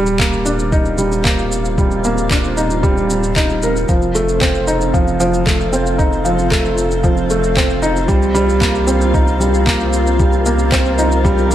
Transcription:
Already playing: analog synth bass D#1, felt piano G3, ambient pad C4
0.06 ambient pad F4, shaker
0.19 felt piano A#3, kick, clap, shaker
0.33 shaker
0.45 felt piano D4, shaker
0.59 shaker
0.72 felt piano D#4, kick, shaker
0.85 shaker
0.98 felt piano G3, shaker
1.12 shaker
1.24 felt piano A#3, kick, clap, shaker
1.38 shaker
1.52 shaker
1.65 shaker
1.78 felt piano G3, kick, shaker
1.91 shaker
2.04 felt piano A#3, shaker
2.18 shaker
2.31 felt piano D4, kick, clap, shaker
2.44 shaker
2.57 felt piano D#4, shaker
2.71 shaker
2.83 felt piano G3, kick, shaker
2.97 shaker
3.10 shaker
3.23 shaker
3.36 felt piano D#4, kick, clap, shaker
3.49 shaker
3.63 felt piano A#4, shaker
3.76 shaker
3.89 analog synth bass F1, felt piano F3, kick, shaker
4.02 shaker
4.15 felt piano A3, shaker
4.29 shaker
4.41 felt piano C4, kick, clap, shaker
4.55 shaker
4.67 felt piano D#4, shaker
4.81 shaker
4.94 felt piano F3, kick, shaker
5.08 shaker
5.20 felt piano F3, shaker
5.34 shaker
5.46 felt piano A3, kick, clap, shaker
5.60 shaker
5.73 felt piano C4, shaker
5.86 shaker
5.98 felt piano D#4, kick, shaker
6.12 shaker
6.25 felt piano F3, shaker
6.38 shaker
6.51 felt piano A3, kick, clap, shaker
6.65 shaker
6.78 shaker
6.91 shaker
7.03 felt piano F3, kick, shaker
7.17 shaker
7.30 felt piano A3, shaker
7.44 shaker
7.57 felt piano C4, kick, clap, shaker
7.70 shaker
7.82 felt piano D#4, shaker
7.96 shaker
8.08 analog synth bass C2, felt piano G3, kick, shaker
8.22 shaker
8.35 felt piano G3, shaker
8.49 shaker
8.61 felt piano A#3, kick, clap, shaker
8.75 shaker
8.86 felt piano C4, ambient pad A#4, shaker
9.01 shaker
9.14 felt piano D#4, kick, shaker
9.28 shaker
9.40 felt piano G3, shaker
9.54 shaker
9.66 felt piano A#3, kick, clap, shaker
9.80 shaker
9.93 shaker
10.07 shaker
10.19 felt piano G3, kick, shaker
10.33 shaker
10.46 felt piano A#3, shaker
10.59 shaker
10.72 felt piano C4, kick, clap, shaker
10.85 shaker
10.98 felt piano D#4, shaker
11.12 shaker
11.24 felt piano G3, kick, shaker
11.38 shaker
11.51 felt piano G3, shaker

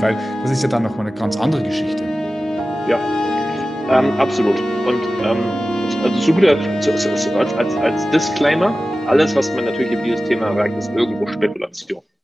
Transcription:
Already playing: felt piano G#2, harmonium F#3 D#4 B4, cello B3, violin G#4
0.54 felt piano B3 D#4 F#4
1.21 felt piano G#2 A#4, harmonium A#3 D#4 A#4, violin D#4
1.38 felt piano D#4
1.55 felt piano F4
1.70 felt piano D#4
1.88 felt piano A#3
2.05 felt piano D#3
2.24 felt piano G#4
2.41 felt piano D#4
2.58 felt piano D#3 F5, cello F4, violin G#4
2.74 felt piano D#4
2.92 felt piano F4
3.08 felt piano D#4
3.25 felt piano A#3, cello D#4
3.41 felt piano D#3
3.57 cello C#4, felt piano G#4
3.74 felt piano D#4
3.88 felt piano G#2 D#5, cello D#4, violin F#4, harmonium F5
4.06 felt piano F4
4.22 cello C#4, felt piano F#4
4.38 felt piano F4
4.53 felt piano A#3, cello F4
4.72 felt piano G#3
4.85 cello D#4, felt piano A#4
5.04 felt piano F4
5.19 felt piano G#2 C#5, violin F4, cello F4
5.36 felt piano A#3
5.51 felt piano B3, cello C#4
5.68 felt piano F4
5.84 felt piano A#3
6.00 felt piano G#3
6.18 felt piano A#4
6.34 felt piano F4
6.47 felt piano G#2 A#4, harmonium A#3 D#4 A#4, cello D#4, violin D#4
6.65 felt piano D#4
6.81 cello F4, felt piano F4
6.98 felt piano D#4
7.13 felt piano A#3, cello D#4
7.31 felt piano D#3
7.45 violin F4, felt piano A#4 C#5
7.60 felt piano D#4 D#5, violin F#4
7.76 felt piano D#3 F5, cello F4, violin G#4
7.96 felt piano D#4
8.10 cello D#4, felt piano F4
8.27 felt piano D#4
8.41 felt piano A#3 D#5, cello F#4, violin G#4
8.60 felt piano D#3
8.76 felt piano A#4
8.91 felt piano D#4 F#5, violin A#4
9.06 cello F4, violin A#4, felt piano F5
9.11 felt piano G#2
9.28 felt piano D#4
9.45 felt piano F4
9.61 felt piano D#4
9.77 felt piano A#3
9.93 felt piano D#3
10.10 felt piano A#4
10.27 felt piano D#4
10.44 felt piano G#2
10.61 felt piano A#3
10.77 felt piano B3
10.95 felt piano D#4
11.11 felt piano A#3
11.28 felt piano D#3
11.43 felt piano A#4

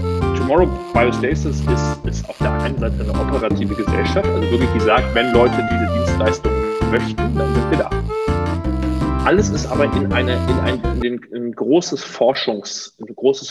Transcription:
Already playing: fingered electric bass F2
0.03 alto saxophone A4
0.21 transistor combo organ C4 F4 G4, alto saxophone G4, high conga, short guiro
0.40 alto saxophone F4, short guiro
0.58 fingered electric bass C2, alto saxophone F4, high conga, long guiro
0.94 fingered electric bass A2, transistor combo organ C4 F4 G4, high conga, short guiro
1.13 short guiro
1.31 fingered electric bass D2, high conga, long guiro
1.67 transistor combo organ D4 F4 A4, high conga, short guiro
1.86 short guiro
2.04 fingered electric bass A1, high conga, long guiro
2.40 fingered electric bass D2, transistor combo organ D4 F4 A4, high conga, short guiro
2.60 short guiro
2.77 fingered electric bass C2, high conga, long guiro
3.14 transistor combo organ C4 E4 G4, low conga, short guiro
3.33 short guiro
3.50 fingered electric bass G2, low conga, long guiro
3.69 transistor combo organ D5, low conga
3.87 fingered electric bass E2, transistor combo organ C4 E4 G4 G5, low conga, short guiro
4.06 low conga, short guiro
4.23 fingered electric bass F2, alto saxophone A4, high conga, high timbale, long guiro
4.42 alto saxophone A#4
4.60 transistor combo organ C4 F4 A4, high conga, high timbale, short guiro
4.79 alto saxophone A4, high timbale, short guiro
4.97 fingered electric bass C2, alto saxophone C5, high conga, high timbale, long guiro
5.16 alto saxophone F5
5.33 fingered electric bass A2, transistor combo organ C4 F4 A4, high conga, high timbale, short guiro
5.46 alto saxophone G5
5.53 alto saxophone F5, high timbale, short guiro
5.71 fingered electric bass F2, high conga, high timbale, long guiro
5.89 alto saxophone D5
6.07 transistor combo organ C4 F4 A4, alto saxophone C5, high conga, high timbale, short guiro
6.26 alto saxophone A4, high timbale, short guiro
6.44 fingered electric bass C2, alto saxophone A4, high conga, high timbale, long guiro
6.81 fingered electric bass A2, transistor combo organ C4 F4 A4, high conga, high timbale, low timbale, short guiro
6.99 high timbale, short guiro
7.18 fingered electric bass D2, alto saxophone F4, high conga, high timbale, long guiro
7.36 alto saxophone G4
7.54 transistor combo organ D4 F4 A4, high conga, high timbale, short guiro
7.72 alto saxophone F4, high timbale, short guiro
7.91 fingered electric bass A1, alto saxophone G4, high conga, high timbale, long guiro
8.09 alto saxophone A4
8.27 fingered electric bass F2, transistor combo organ D4 F4 A4, high conga, high timbale, short guiro
8.46 alto saxophone E4, high timbale, short guiro
8.64 fingered electric bass C2, high conga, high timbale, long guiro
8.83 high timbale
9.01 transistor combo organ C4 E4 G4, high conga, high timbale, short guiro
9.19 short guiro
9.37 fingered electric bass G2, high conga, long guiro
9.56 high conga, low timbale
9.74 fingered electric bass A2, transistor combo organ C4 E4 G4, low conga, short guiro
9.92 fingered electric bass G2, low conga, low timbale, short guiro
10.10 fingered electric bass F2, alto saxophone D4, cowbell, high conga, long guiro
10.28 alto saxophone E4
10.47 transistor combo organ C4 F4 A4, high conga, short guiro
10.65 alto saxophone D4, short guiro
10.83 fingered electric bass C2, alto saxophone F4, cowbell, high conga, long guiro

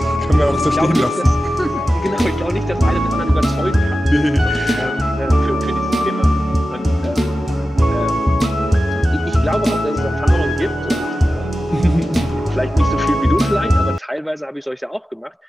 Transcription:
Already playing: analog synth pad C#3 A3 E4 G#4, synth keys B3 C#4 E4 G#4, soft synth lead C#6
0.01 picked electric bass D#1, clean electric guitar A3 C#4 E4 G#4, ride
0.19 clean electric guitar C#4 E4 G#4
0.30 picked electric bass E1, analog synth pad D3 F#3 E4, clean electric guitar E3 D4 F#4 G#4, synth keys B3 D4 F#4, soft synth lead D6, kick, ride
0.35 synth keys G#4
0.63 ride
0.94 clean electric guitar E3 D4 F#4 G#4, soft synth lead D6, snare, ride, tambourine
1.25 picked electric bass E1, clean electric guitar E3 D4 F#4 G#4, kick, ride
1.42 clean electric guitar D4 F#4 G#4
1.57 soft synth lead C#6, ride
1.74 clean electric guitar D4 F#4 G#4
1.87 picked electric bass F#1, clean electric guitar E3 D4 F#4 G#4, soft synth lead B5, kick, ride
2.06 snare, ride
2.18 picked electric bass E1, clean electric guitar E3 D4 F#4 G#4, snare, ride, tambourine
2.49 picked electric bass G#1, clean electric guitar E3 D4 F#4 G#4, ride
2.66 clean electric guitar D4 F#4 G#4
2.78 picked electric bass A1, analog synth pad C#3 A3, clean electric guitar A3 C#4 E4 G#4, synth keys B3 C#4 E4, soft synth lead C#6, kick, ride
2.84 synth keys G#4
3.11 soft synth lead D6, ride
3.29 picked electric bass B1, kick
3.43 picked electric bass C#2, clean electric guitar A3 C#4 E4 G#4, soft synth lead E6, snare, ride, tambourine
3.73 picked electric bass F#2, clean electric guitar A3 C#4 E4 G#4, soft synth lead G#6, kick, ride
3.91 clean electric guitar C#4 E4 G#4
4.05 picked electric bass E2, soft synth lead G#6, kick, ride
4.22 clean electric guitar C#4 E4 G#4
4.36 picked electric bass A1, clean electric guitar A3 C#4 E4 G#4, soft synth lead F#6, kick, ride
4.55 snare, ride
4.67 clean electric guitar A3 C#4 E4 G#4, snare, ride, tambourine
4.99 picked electric bass C#2, clean electric guitar A3 C#4 E4 G#4, soft synth lead E6, ride
5.16 clean electric guitar C#4 E4 G#4
5.27 picked electric bass D2, clean electric guitar D3 C#4 F#4 A4, analog synth pad F#3 C#4 F#4, synth keys C#4 E4 F#4, kick, ride
5.32 synth keys A4, soft synth lead D6
5.61 ride
5.91 clean electric guitar D3 C#4 F#4 A4, snare, ride, tambourine
6.23 picked electric bass D2, clean electric guitar D3 C#4 F#4 A4, kick, ride
6.40 clean electric guitar C#4 F#4 A4
6.54 kick, ride
6.71 clean electric guitar C#4 F#4 A4
6.85 picked electric bass E2, clean electric guitar D3 C#4 F#4 A4, kick, ride
7.04 snare
7.16 picked electric bass D2, clean electric guitar D3 C#4 F#4 A4, snare, ride, tambourine
7.46 picked electric bass C#2, clean electric guitar D3 C#4 F#4 A4, open hi-hat, ride
7.64 clean electric guitar C#4 F#4 A4
7.76 picked electric bass A1, analog synth pad C#3 E4 G#4, clean electric guitar A3 C#4 E4 G#4, synth keys C#4 E4 G#4, kick, ride
7.81 synth keys B4, soft synth lead C#6
8.09 ride
8.27 picked electric bass B1, kick
8.40 picked electric bass C#2, clean electric guitar A3 C#4 E4 G#4, soft synth lead E6, snare, ride, tambourine
8.71 picked electric bass F#2, clean electric guitar A3 C#4 E4 G#4, soft synth lead G#6, kick, ride
8.88 clean electric guitar C#4 E4 G#4
9.03 picked electric bass E2, soft synth lead F#6, kick, ride
9.19 clean electric guitar C#4 E4 G#4
9.33 picked electric bass A1, clean electric guitar A3 C#4 E4 G#4, soft synth lead E6, kick, ride
9.53 snare, ride
9.64 clean electric guitar A3 C#4 E4 G#4, snare, ride, tambourine
9.95 picked electric bass D#1, clean electric guitar A3 C#4 E4 G#4, soft synth lead F#6, ride
10.12 clean electric guitar C#4 E4 G#4
10.26 picked electric bass E1, analog synth pad D3 F#3, clean electric guitar E3 D4 F#4 G#4, synth keys D4 F#4 G#4, soft synth lead G#6, kick, ride
10.31 synth keys B4
10.58 soft synth lead F#6, ride
10.90 clean electric guitar E3 D4 F#4 G#4, snare, ride, tambourine
11.20 picked electric bass E1, clean electric guitar E3 D4 F#4 G#4, kick, ride
11.39 clean electric guitar D4 F#4 G#4
11.53 ride
11.69 clean electric guitar D4 F#4 G#4
11.83 picked electric bass F#1, clean electric guitar E3 D4 F#4 G#4, kick, ride
12.02 snare, ride
12.14 picked electric bass E1, clean electric guitar E3 D4 F#4 G#4, snare, ride, tambourine
12.45 picked electric bass G#1, clean electric guitar E3 D4 F#4 G#4, ride
12.63 clean electric guitar D4 F#4 G#4
12.74 picked electric bass A1, analog synth pad C#3 E3, synth keys G#3 C#4 E4, clean electric guitar A3 C#4, kick, ride
12.78 clean electric guitar E4 G#4, synth keys B4, soft synth lead C#6
13.07 ride
13.25 picked electric bass B1, kick
13.39 picked electric bass C#2, clean electric guitar A3 C#4 E4 G#4, soft synth lead E6, snare, ride, tambourine
13.70 picked electric bass F#2, clean electric guitar A3 C#4 E4 G#4, kick, ride
13.87 clean electric guitar C#4 E4 G#4

